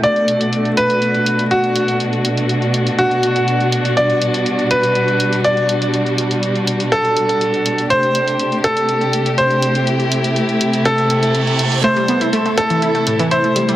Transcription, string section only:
0.00 7.86 B2 medium
0.00 3.93 A3 medium
0.00 9.83 D4 medium
0.00 7.86 F#4 medium
3.97 7.86 G3 medium
7.90 13.75 C3 medium
7.90 13.75 A3 medium
7.90 11.80 G4 medium
9.87 11.82 E4 medium
11.84 13.75 E4 medium
11.84 13.75 A4 medium

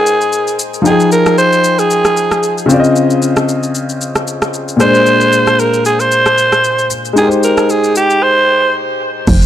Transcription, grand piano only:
0.00 0.80 G#3 medium
0.00 0.81 D#4 medium
0.00 0.87 C5 medium
0.00 0.82 G5 medium
0.82 2.64 F3 medium
0.82 2.65 D#4 medium
0.87 2.68 G#4 medium
0.87 2.67 G5 medium
2.66 4.74 C#3 medium
2.66 4.76 C4 medium
2.71 4.77 F4 medium
2.71 2.78 D5 medium
2.80 4.81 D#5 medium
4.77 6.85 A#2 medium
4.77 6.86 G#3 medium
4.82 6.87 D4 medium
4.82 6.89 C5 medium
7.13 9.22 G#3 medium
7.13 9.23 D#4 medium
7.18 9.24 G4 medium
7.18 7.26 A#4 medium
7.27 9.29 C5 medium

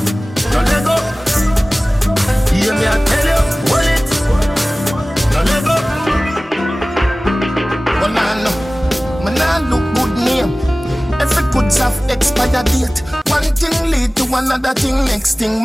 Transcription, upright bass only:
0.00 0.63 G2 medium
0.68 1.54 B1 medium
1.58 2.45 G2 medium
2.49 3.36 E2 medium
3.39 4.26 A#2 medium
4.29 5.16 D2 medium
5.20 5.42 A1 medium
5.42 5.63 A1 medium
5.66 5.86 C2 medium
5.88 6.09 D2 medium
6.11 6.98 D#2 medium
7.02 7.12 A#1 medium
7.24 7.92 A#1 medium
7.92 8.78 G#1 medium
8.82 8.93 D#2 medium
9.05 9.74 D#2 medium
9.72 10.59 F1 medium
10.63 10.74 C2 medium
10.85 11.54 C2 medium
11.53 12.40 G1 medium
12.44 12.54 D2 medium
12.65 13.22 D2 medium

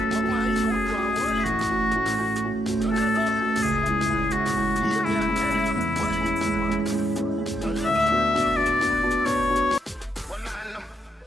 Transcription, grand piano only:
0.00 1.47 F#2 soft
0.00 0.22 A3 soft
0.00 0.23 C#4 soft
0.00 0.23 F#4 soft
0.22 0.44 A3 soft
0.22 0.45 C#4 soft
0.22 0.45 F#4 soft
0.46 0.68 A3 soft
0.46 0.69 C#4 soft
0.46 0.69 F#4 soft
0.71 0.94 A3 soft
0.71 0.93 C#4 soft
0.71 0.94 F#4 soft
0.97 1.18 A3 soft
0.97 1.19 C#4 soft
0.97 1.19 F#4 soft
1.21 1.43 A3 soft
1.21 1.43 C#4 soft
1.21 1.43 F#4 soft
1.45 1.69 A1 soft
1.70 1.92 A3 soft
1.70 1.92 C#4 soft
1.70 1.92 F#4 soft
1.95 2.17 A3 soft
1.95 2.17 C#4 soft
1.95 2.17 F#4 soft
2.18 2.41 A3 soft
2.18 2.41 C#4 soft
2.18 2.41 F#4 soft
2.44 2.65 A3 soft
2.44 2.66 C#4 soft
2.44 2.66 F#4 soft
2.68 2.89 A3 soft
2.68 2.89 C#4 soft
2.68 2.90 F#4 soft
2.91 3.13 A3 soft
2.91 3.13 C#4 soft
2.91 3.14 F#4 soft
3.15 3.37 A3 soft
3.15 3.37 C#4 soft
3.15 3.37 F#4 soft
3.40 3.61 A3 soft
3.40 3.61 C#4 soft
3.40 3.61 F#4 soft
3.64 3.86 C#2 soft
3.88 4.07 G#3 soft
3.88 4.08 C#4 soft
3.88 4.08 E4 soft
4.09 4.30 G#3 soft
4.09 4.30 C#4 soft
4.09 4.31 E4 soft
4.33 4.54 G#3 soft
4.33 4.54 C#4 soft
4.33 4.54 E4 soft
4.56 4.77 G#3 soft
4.56 4.78 C#4 soft
4.56 4.77 E4 soft
4.82 5.02 G#3 soft
4.82 5.02 C#4 soft
4.82 5.02 E4 soft
5.05 5.25 G#3 soft
5.05 5.25 C#4 soft
5.05 5.26 E4 soft
5.28 5.48 G#3 soft
5.28 5.49 C#4 soft
5.28 5.49 E4 soft
5.51 5.72 G#3 soft
5.51 5.71 C#4 soft
5.51 5.72 E4 soft
5.76 5.97 E2 soft
5.99 6.19 G#3 soft
5.99 6.19 C#4 soft
5.99 6.19 E4 soft
6.21 6.41 G#3 soft
6.21 6.42 C#4 soft
6.21 6.42 E4 soft
6.46 6.66 G#3 soft
6.46 6.66 C#4 soft
6.46 6.66 E4 soft
6.68 6.88 G#3 soft
6.68 6.89 C#4 soft
6.68 6.89 E4 soft
6.91 7.11 G#3 soft
6.91 7.12 C#4 soft
6.91 7.12 E4 soft
7.16 7.36 G#3 soft
7.16 7.36 C#4 soft
7.16 7.36 E4 soft
7.38 7.59 G#3 soft
7.38 7.59 C#4 soft
7.38 7.59 E4 soft
7.62 7.83 G#3 soft
7.62 7.83 C#4 soft
7.62 7.84 E4 soft
7.86 8.09 D2 soft
8.10 8.31 B3 soft
8.10 8.31 D4 soft
8.10 8.32 F#4 soft
8.34 8.54 B3 soft
8.34 8.54 D4 soft
8.34 8.55 F#4 soft
8.57 8.78 B3 soft
8.57 8.78 D4 soft
8.57 8.78 F#4 soft
8.80 9.01 B3 soft
8.80 9.01 D4 soft
8.80 9.01 F#4 soft
9.03 9.24 B3 soft
9.03 9.24 D4 soft
9.03 9.24 F#4 soft
9.25 9.47 B3 soft
9.25 9.48 D4 soft
9.25 9.48 F#4 soft
9.49 9.72 B3 soft
9.49 9.72 D4 soft
9.49 9.72 F#4 soft
9.73 9.78 B3 soft
9.73 9.78 D4 soft
9.73 9.78 F#4 soft

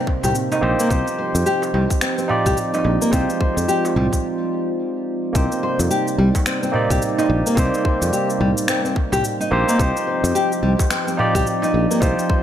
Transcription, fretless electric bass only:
0.24 0.32 C2 medium
0.63 0.74 A#1 medium
0.91 1.02 C2 medium
1.35 1.43 F2 medium
1.74 1.86 C2 medium
2.46 2.54 C2 medium
2.85 2.97 A#1 medium
3.13 3.24 C2 loud
3.57 3.65 F2 medium
3.96 4.08 C2 medium
5.35 5.47 C2 loud
5.80 5.87 F2 loud
6.18 6.30 C2 medium
6.90 6.98 C2 medium
7.30 7.41 A#1 loud
7.57 7.69 C2 loud
8.02 8.09 F2 medium
8.41 8.52 C2 medium
9.12 9.20 C2 medium
9.52 9.63 A#1 medium
9.79 9.91 C2 loud
10.24 10.32 F2 loud
10.63 10.74 C2 medium
11.35 11.43 C2 loud
11.74 11.86 A#1 loud
12.02 12.13 C2 loud

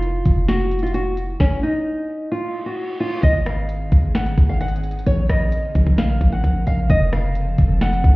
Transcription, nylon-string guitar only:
0.00 0.44 F4 medium
0.48 0.81 F#4 medium
0.83 0.93 F4 medium
0.94 1.14 F#4 medium
1.40 1.60 C#4 loud
1.63 2.28 D#4 medium
2.32 2.64 F4 medium
2.66 2.98 F#4 medium
3.00 3.20 F4 medium
3.23 3.43 D#5 loud
3.46 4.11 F5 medium
4.15 4.47 F#5 medium
4.49 4.59 F5 medium
4.61 4.80 F#5 medium
5.06 5.26 C#5 loud
5.29 5.94 D#5 medium
5.98 6.30 F5 medium
6.32 6.65 F#5 medium
6.67 6.86 F5 medium
6.90 7.09 D#5 loud
7.13 7.77 F5 medium
7.81 8.14 F#5 medium

